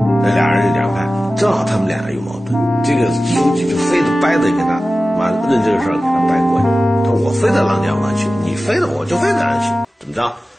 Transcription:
<<
  \new Staff \with { instrumentName = "Tine electric piano" } { \time 4/4 \key bes \lydian \tempo 4 = 73 <bes, g c' d' g'>2. <bes, bes c' d' e' f'>4 | <f c' d' g' a'>2.~ <f c' d' g' a'>8 <f c' d' g' a'>8 | <aes, bes c' g' bes'>1 | }
  \new Staff \with { instrumentName = "Bass clarinet" } { \time 4/4 \key bes \lydian bes4 g8 a4 r8 bes4 | c'8 d'4 c'16 a8. bes8 d'16 c'8. | bes8. r16 g8 aes4 r8 bes4 | }
>>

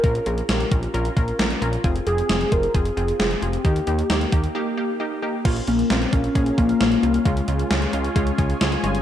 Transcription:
<<
  \new Staff \with { instrumentName = "Analog synth pad" } { \time 4/4 \key bes \dorian \tempo 4 = 133 r1 | r1 | r1 | <des' f' bes' f''>1 |
<aes' des'' aes''>1 | }
  \new Staff \with { instrumentName = "Soft synth lead" } { \time 4/4 \key bes \dorian bes'8 aes'8 g'4 r2 | f'8 aes'4 bes'8 aes'4 aes'8 g'8~ | g'2. r4 | r8 bes8 c'8 des'4 bes4. |
aes4 r2. | }
  \new Staff \with { instrumentName = "Synth pluck" } { \time 4/4 \key bes \dorian <des' f' bes'>8 <des' f' bes'>8 <des' f' bes'>8 <des' f' bes'>8 <des' f' bes'>8 <des' f' bes'>8 <des' f' bes'>8 <des' f' bes'>8 | <c' f' aes'>8 <c' f' g'>8 <c' f' aes'>8 <c' f' aes'>8 <c' f' aes'>8 <c' f' aes'>8 <c' f' aes'>8 <c' f' aes'>8 | <bes ees' g'>8 <bes ees' g'>8 <bes ees' g'>8 <bes ees' g'>8 <bes ees' g'>8 <bes ees' g'>8 <bes ees' g'>8 <bes ees' g'>8 | <bes des' f'>8 <bes des' f'>8 <bes des' f'>8 <bes des' f'>8 <bes des' aes'>8 <bes des' f'>8 <bes des' f'>8 <bes des' f'>8 |
<aes des' f'>8 <aes des' f'>8 <aes des' f'>8 <aes des' f'>8 <aes des' f'>8 <aes des' f'>8 <aes des' f'>8 <aes des' f'>8 | }
  \new Staff \with { instrumentName = "Analog synth bass" } { \clef bass \time 4/4 \key bes \dorian bes,,8 bes,,8 bes,,8 bes,,8 bes,,8 bes,,8 bes,,8 bes,,8 | f,,8 f,,8 f,,8 f,,8 f,,8 f,,8 f,,8 f,,8 | ees,8 ees,8 ees,8 ees,8 r2 | bes,,8 bes,,8 bes,,8 bes,,8 bes,,8 bes,,8 bes,,8 c,8 |
des,8 des,8 des,8 des,8 des,8 des,8 des,8 g,,8 | }
  \new DrumStaff \with { instrumentName = "Drums" } \drummode { \time 4/4 <hh bd>16 hh16 hh16 hh16 <hh sn>16 hh16 <hh bd>16 hh16 hh16 hh16 <hh bd>16 hh16 <hh sn>16 hh16 hh16 hh16 | <hh bd>16 hh16 hh16 hh16 <hh sn>16 hh16 <hh bd>16 hh16 <hh bd>16 hh16 hh16 hh16 <hh sn>16 hh16 hh16 hh16 | <hh bd>16 hh16 hh16 hh16 <hh sn>16 hh16 <hh bd>16 hh16 r4 r4 | <cymc hh bd>16 hh16 hh16 hh16 <hh sn>16 hh16 <hh bd>16 hh16 <hh bd>16 hh16 <hh bd>16 hh16 <hh sn>16 hh16 hh16 hh16 |
<hh bd>16 hh16 hh16 hh16 <hh sn>16 hh16 hh16 hh16 <hh bd>16 hh16 <hh bd>16 hh16 <hh sn>16 hh16 hh16 hh16 | }
>>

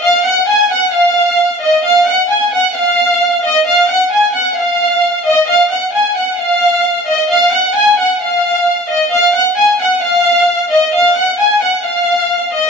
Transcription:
\new Staff \with { instrumentName = "Violin section" } { \time 4/4 \key f \phrygian \tempo 4 = 132 f''8 ges''8 aes''8 ges''8 f''4. ees''8 | f''8 ges''8 aes''8 ges''8 f''4. ees''8 | f''8 ges''8 aes''8 ges''8 f''4. ees''8 | f''8 ges''8 aes''8 ges''8 f''4. ees''8 |
f''8 ges''8 aes''8 ges''8 f''4. ees''8 | f''8 ges''8 aes''8 ges''8 f''4. ees''8 | f''8 ges''8 aes''8 ges''8 f''4. ees''8 | }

